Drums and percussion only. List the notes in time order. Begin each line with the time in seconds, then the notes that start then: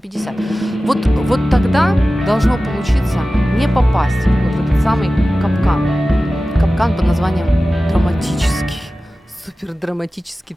0.15 snare
0.38 snare
0.50 snare
0.61 snare
0.73 snare
0.84 snare
0.95 snare
1.06 kick
1.28 closed hi-hat
1.52 kick, snare
1.75 closed hi-hat
1.97 kick
2.21 closed hi-hat
2.43 kick, snare
2.66 closed hi-hat
2.89 kick
3.11 closed hi-hat
3.34 kick, snare
3.56 closed hi-hat
3.80 kick
4.03 closed hi-hat
4.26 kick, snare
4.48 closed hi-hat
4.71 kick
4.94 closed hi-hat
5.17 kick, snare
5.40 closed hi-hat
5.63 kick
5.86 closed hi-hat
6.10 kick, snare
6.32 closed hi-hat
6.56 kick
6.79 closed hi-hat
7.02 kick, snare
7.25 closed hi-hat
7.48 kick
7.72 closed hi-hat
7.95 kick, snare
8.18 closed hi-hat
8.41 kick, crash